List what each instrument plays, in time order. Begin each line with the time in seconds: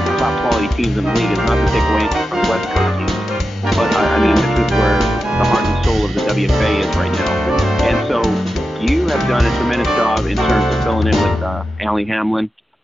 Already playing: upright bass F2
0.05 saxophone section F3 B3 D#4 G4, ride
0.10 trombone section B3 D4 G4, trumpet section F4 B4 D5 G5
0.18 upright bass D#2, kick, ride
0.39 muted upright bass stroke
0.51 upright bass D2, kick, snare, hi-hat pedal, ride
0.71 muted upright bass stroke, kick, ride
0.83 upright bass C2, kick, ride
1.03 trombone section G3 A#3 D#4, trumpet section C4 G4 A#4 D#5
1.15 upright bass A#1, trumpet section D4 G4 A#4 F5, trombone section F4, kick, snare, hi-hat pedal, ride
1.35 saxophone section D#3 A#3 C4 G4, trumpet section D4 G4 A#4 F5, trombone section F4, ride
1.47 upright bass C2, trombone section A#3 D#4 G4, trumpet section D#4 A#4 C5 G5, kick, ride
1.67 trombone section D#3 G3 A#3, trumpet section C5 D#5 A#5, kick, crash
1.71 trumpet section G4
1.78 upright bass D2, hi-hat pedal
1.98 trombone section A3, ride
2.03 trumpet section F4 A#4 D5 A5
2.11 upright bass D#2, trombone section C4 D#4 F#4, trumpet section D#4 A#4 C5 F#5, kick, ride
2.31 trombone section F#3 C4 F4, trumpet section D#4 A#4 C5 F5
2.43 upright bass F2, kick, snare, hi-hat pedal, ride
2.63 trombone section C4 D#4 F#4, trumpet section D#4 A#4 C5 F#5, muted upright bass stroke, ride
2.74 upright bass F#2, saxophone section F#3 A#3 C4 G#4, kick, ride
2.87 trumpet section D5
2.97 trombone section F#3 C4 D#4, trumpet section C4 F#4 A#4 D#5
3.07 upright bass G#2, kick, snare, hi-hat pedal, ride
3.28 saxophone section G3 A#3 F4 C5, ride
3.40 upright bass G2, kick, ride
3.63 trombone section A#3 D4 G4, trumpet section F4 A#4 D5 G5
3.72 upright bass F2, trombone section D3 F3 A3, kick, snare, hi-hat pedal, ride
3.77 trumpet section F4 A#4 D5 A5
3.84 upright bass D2
3.88 saxophone section G3 A#3 F4 A#4, snare, ride
3.94 upright bass A#1, trombone section A#3 D4 G4, trumpet section F4 A#4 D5 G5
4.05 upright bass D2
4.36 upright bass C2, trombone section A#3 D4 F4, trumpet section D4 A4 A#4 F5, kick, snare, hi-hat pedal, ride
4.56 kick, ride
4.68 upright bass B1, trombone section A3 D4 G4, trumpet section F4 B4 D5 G5, kick, ride
5.00 upright bass A1, kick, snare, hi-hat pedal, ride
5.20 trombone section B2 D3 G#3, trumpet section F4 B4 D5 G#5, muted upright bass stroke, ride
5.33 upright bass E1
5.43 snare
5.50 saxophone section F3 D4 E4 G#4, snare
5.63 upright bass F1, snare, hi-hat pedal
5.83 kick, crash
5.96 upright bass A1, kick
6.17 grand piano C4 D#4 G4 A4 C5, muted upright bass stroke, snare
6.29 upright bass C2, kick, hi-hat pedal, ride
6.48 trombone section D#3 A3, grand piano C4 D#4 G4 A4 D5, kick, crash
6.52 trombone section C3, trumpet section G3 C4 D#4 A4
6.61 upright bass D#2
6.81 trombone section D#3 G3 A#3, trumpet section G3 C4 D#4 A#4, snare
6.92 upright bass F2, kick, hi-hat pedal, ride
7.13 trombone section F#3 A3 C4, trumpet section A3 D4 C5, snare, ride
7.17 trumpet section F#4
7.26 upright bass F#2, kick, ride
7.36 upright bass D2
7.46 upright bass C2, trombone section F#3 A3 D4, grand piano C4 D4 F#4 A4 C5, trumpet section C4 F#4 A4 D5
7.58 upright bass G2, trombone section F#3 A3 C4, trumpet section A3 D4 F#4 C5, kick, snare, hi-hat pedal, ride
7.78 grand piano C4 D4 F#4 A4 D5, kick, ride
7.89 upright bass A2, trombone section F#3 A3 C4, trumpet section A3 D4 F#4 C5, kick
8.10 trombone section C3 F#3 A3, trumpet section F#3 C4 D4 A4, muted upright bass stroke
8.23 upright bass F#2, kick, hi-hat pedal, ride
8.35 snare
8.45 snare
8.55 upright bass D#2, grand piano C4 D#4 G4 A4 C5, kick, ride
8.87 upright bass D2, kick, hi-hat pedal, ride
9.08 trombone section C3 D#3, trumpet section A3, snare, ride
9.12 trombone section G3, trumpet section C4 G4
9.20 upright bass C2, kick, ride
9.40 trombone section D#3 G3 A#3, trumpet section G3 C4 D#4 A#4, kick, crash
9.52 upright bass C#2, hi-hat pedal
9.73 trombone section D#3 G3 C4, trumpet section A3 D#4 G4 C5, ride
9.84 upright bass D2, trumpet section C4 F#4 A4 D5, kick, ride
9.88 trombone section F#3 A3 D4
10.16 upright bass A#1, kick, hi-hat pedal, ride
10.36 trombone section A3 C4 F#4, trumpet section D4 A4 C5 F#5, snare, ride
10.48 upright bass C2, grand piano C4 D4 F#4 A4 C5, kick, ride
10.59 snare
10.70 snare
10.80 upright bass D2, floor tom, hi-hat pedal
10.92 floor tom
11.02 floor tom
11.12 upright bass G1, trombone section G2 D3 F3 A#3, grand piano A#3 F4 G4 A4 D5, trumpet section F4 A4 D5 A#5, snare, floor tom, crash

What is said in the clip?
top quality teams in the league is. Not to take away anything from the West Coast teams, but I, I mean mm-hmm. this is where the heart and soul of the WFA is right now. And so you have done a tremendous job in terms of filling in with uh, Allie Hamlin